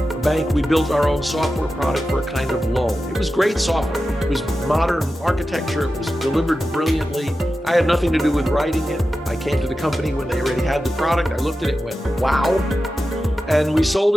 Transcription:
Already playing: D3 C4 F4 C5 D5
0.10 cross-stick, shaker
0.23 C2, open hi-hat, low bongo, shaker
0.37 F4 C5 D5, shaker
0.50 D2, kick, high bongo, shaker
0.64 cross-stick, shaker
0.76 C2, open hi-hat, shaker
0.90 high bongo, shaker
1.03 D2 F4 C5 D5, kick, low conga, shaker
1.16 shaker
1.29 open hi-hat, low bongo, low conga, shaker
1.43 D2 F4 C5 D5, snare
1.56 kick, high bongo, shaker
1.70 high bongo, low bongo, shaker
1.82 C2 F4 C5 D5, cross-stick, open hi-hat, shaker
1.96 snare, shaker
2.09 F4 C5 D5, kick, low conga, shaker
2.23 shaker
2.36 C2, open hi-hat, low bongo, shaker
2.49 F4 C5 D5, cross-stick, shaker
2.62 kick, high bongo, shaker
2.76 D2, cross-stick, shaker
2.89 C2, open hi-hat, shaker
3.03 high bongo, shaker
3.15 G#3 A#3 C#4 G#4 A#4 C#5, kick, low conga, shaker
3.29 shaker
3.42 open hi-hat, low bongo, low conga, shaker
3.55 A#1 G#4 A#4 C#5
3.68 kick, high bongo, shaker
3.82 A#1, high bongo, low bongo, shaker
3.95 G#4 A#4 C#5, cross-stick, open hi-hat, shaker
4.09 G#1, shaker
4.21 G#4 A#4 C#5, kick, low conga, shaker
4.35 cross-stick, shaker
4.48 A#1, open hi-hat, low bongo, shaker
4.62 G#4 A#4 C#5, shaker
4.75 C#2, kick, high bongo, shaker
4.88 cross-stick, shaker
5.01 E2 E3 D4 G4, open hi-hat, shaker
5.15 high bongo, shaker
5.27 E2 E4 G4 D5, kick, low conga, shaker
5.42 shaker
5.54 open hi-hat, low bongo, low conga, shaker
5.68 E2 E4 G4 D5, snare, shaker
5.81 kick, high bongo, shaker
5.95 high bongo, low bongo, shaker
6.07 E2 E4 G4 D5, cross-stick, open hi-hat, shaker
6.21 snare, shaker
6.34 E3 E4 G4 D5, kick, low conga, shaker
6.48 shaker
6.61 E2, open hi-hat, low bongo, shaker
6.74 E4 G4 D5, cross-stick, shaker
6.87 D2, kick, clap, high bongo, shaker
7.01 E2, cross-stick, shaker
7.14 open hi-hat, shaker
7.27 E2, high bongo, shaker
7.40 D3 C4 F4 C5 D5, kick, low conga, shaker
7.54 shaker
7.67 open hi-hat, low bongo, low conga, shaker
7.80 D2 F4 C5 D5
7.93 kick, high bongo, shaker
8.07 D2, high bongo, low bongo, shaker
8.19 F4 C5 D5, cross-stick, open hi-hat, shaker
8.33 A1, shaker
8.46 F4 C5 D5, kick, low conga, shaker
8.60 cross-stick, shaker
8.73 C2, open hi-hat, low bongo, shaker
8.86 F4 C5 D5, shaker
8.99 D2, kick, high bongo, shaker
9.13 cross-stick, shaker
9.26 C2, open hi-hat, shaker
9.40 high bongo, shaker
9.52 D2 D4 F4 C5 D5, kick, low conga, shaker
9.66 shaker
9.79 open hi-hat, low bongo, low conga, shaker
9.93 D2 F4 C5 D5, snare
10.05 kick, high bongo, shaker
10.19 high bongo, low bongo, shaker
10.32 C2 F4 C5 D5, cross-stick, open hi-hat, shaker
10.46 snare, shaker
10.58 F4 C5 D5, kick, low conga, shaker
10.73 shaker
10.85 C2, open hi-hat, low bongo, shaker
10.99 F4 C5 D5, cross-stick, shaker
11.12 kick, high bongo, shaker
11.26 D2, cross-stick, shaker
11.38 C2, open hi-hat, shaker
11.52 high bongo, shaker
11.65 G#3 A#3 C#4 G#4 A#4 C#5, kick, low conga, shaker
11.79 shaker
11.91 open hi-hat, low bongo, low conga, shaker
12.05 A#1 G#4 A#4 C#5
12.18 kick, high bongo, shaker
12.32 A#1, high bongo, low bongo, shaker
12.44 G#4 A#4 C#5, cross-stick, open hi-hat, shaker
12.58 A1, shaker
12.71 G#4 A#4 C#5, kick, low conga, shaker
12.85 cross-stick, shaker
12.98 A#1, open hi-hat, low bongo, shaker
13.11 G#4 A#4 C#5, shaker
13.24 C#2, kick, high bongo, shaker
13.38 cross-stick, shaker
13.51 E2 E3 D4 G4, open hi-hat, shaker
13.65 high bongo, shaker
13.77 E2 E4 G4 D5, kick, low conga, shaker
13.91 shaker

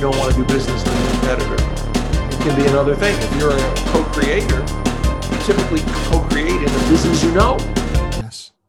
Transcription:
Already playing: D1 C6
0.12 D4 F4 C5, open hi-hat
0.22 closed hi-hat
0.31 kick, closed hi-hat
0.49 snare, closed hi-hat
0.59 snare
0.67 F1 C4 D4 F4 A4 C5, snare, closed hi-hat
0.85 F1, snare, closed hi-hat
0.90 snare, closed hi-hat
0.95 D4 F4 C5, snare, closed hi-hat
0.99 snare, closed hi-hat
1.03 snare, closed hi-hat
1.09 snare, closed hi-hat
1.13 snare, closed hi-hat
1.22 snare, closed hi-hat
1.40 D#1 D4 F4 C5, closed hi-hat
1.58 D1 D4 D#4 C5, kick, closed hi-hat
1.77 closed hi-hat
1.94 snare, closed hi-hat
2.04 snare
2.13 F1 C4 D4 D#4 G4 C5, kick, closed hi-hat
2.31 closed hi-hat
2.40 D4 D#4 C5, snare
2.49 F4, closed hi-hat
2.59 snare
2.67 D4 D#4 C5, snare, closed hi-hat
2.86 D1
3.03 D4 D#4 C5, open hi-hat
3.13 D4, closed hi-hat
3.21 D4, closed hi-hat
3.31 snare
3.40 closed hi-hat
3.49 snare
3.58 F1 C4 D4 D#4 G4 C5, snare, closed hi-hat
3.76 closed hi-hat
3.86 D4 D#4 C5, snare
3.95 snare, closed hi-hat
4.13 D4 D#4 C5, closed hi-hat
4.22 snare, closed hi-hat
4.31 G1
4.40 F1, closed hi-hat
4.49 D1 D4 D#4 C5, kick, closed hi-hat
4.67 closed hi-hat
4.86 snare, closed hi-hat
4.96 snare
5.04 F1 C4 D4 D#4 G4 C5, kick, closed hi-hat
5.22 closed hi-hat
5.31 D4 D#4 C5, snare
5.40 closed hi-hat
5.49 snare
5.58 D4 D#4 C5, snare, closed hi-hat
5.76 D1, closed hi-hat
5.87 snare
5.95 D4 D#4 C5, open hi-hat
6.04 closed hi-hat
6.13 kick, closed hi-hat
6.30 snare, closed hi-hat
6.40 snare
6.49 F1 C4 D4 D#4 G4 C5, snare, closed hi-hat
6.67 snare, closed hi-hat
6.72 snare, closed hi-hat
6.77 D4 D#4 C5, snare, closed hi-hat
6.80 snare, closed hi-hat
6.85 C2, snare, closed hi-hat
6.95 snare, closed hi-hat
7.04 D4 D#4 C5, snare, closed hi-hat
7.12 snare, closed hi-hat
7.22 A1, snare, closed hi-hat
7.40 D1 D4 F4 C5 A5, kick, closed hi-hat
7.59 closed hi-hat
7.76 snare, closed hi-hat
7.86 snare
7.94 F1 C4 D4 F4 A4 C5, kick, closed hi-hat
8.12 closed hi-hat

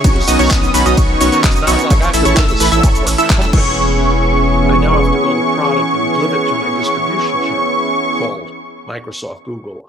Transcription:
Already playing: C#4
0.04 B1 D#3 B3 C#4 D#4 F#4 C#5 C#6, kick, closed hi-hat, ride, shaker
0.16 closed hi-hat
0.28 B1 B3 C#4 D#4 F#4 D#5 D#6, open hi-hat, shaker
0.39 B1 B3 C#4 D#4 F#4 C#5 C#6, closed hi-hat, shaker
0.51 B1 D#6, kick, clap, closed hi-hat, ride, shaker
0.63 shaker
0.74 B1 B3 C#4 D#4 F#4 B4 B5, open hi-hat, shaker
0.86 B1 B3 C#4 D#4 F#4 D#5 D#6, closed hi-hat, shaker
0.97 B1 B3 C#4 D#4 F#4 C#5 C#6, kick, closed hi-hat, ride, shaker
1.21 B1 B3 C#4 D#4 F#4 C#5 C#6, open hi-hat, shaker
1.32 B3 C#4 D#4 F#4 C#5 C#6, closed hi-hat, shaker
1.44 F#1 B3 C#4 D#4 F#4 D#5 D#6, kick, clap, closed hi-hat, ride, shaker
1.56 closed hi-hat, shaker
1.67 B1 B3 C#4 D#4 F#4 C#5 C#6, open hi-hat, shaker
1.79 closed hi-hat, shaker
1.90 A1 E3 A3 E4 A4 C#5 C#6, kick, closed hi-hat, ride, shaker
2.02 closed hi-hat, shaker
2.14 A1 E4 A4 E5 E6, open hi-hat, shaker
2.25 A1 E4 A4 C#5 C#6, closed hi-hat, shaker
2.37 A1 E4 A4 E5 E6, kick, clap, closed hi-hat, ride, shaker
2.49 closed hi-hat, shaker
2.60 A1 E4 A4 B4 B5, open hi-hat, shaker
2.72 A1 E4 A4 E5 E6, closed hi-hat, shaker
2.83 A1 E4 C#5 C#6, kick, closed hi-hat, ride, shaker
2.95 closed hi-hat, shaker
3.07 A1, open hi-hat, shaker
3.18 E4 A4 E5 E6, closed hi-hat, shaker
3.30 A1 E4 E6, kick, clap, closed hi-hat, ride, shaker
3.42 clap, closed hi-hat, shaker
3.53 E1 E3 B3 C#4 E4 G#4 C#5 C#6, kick, crash

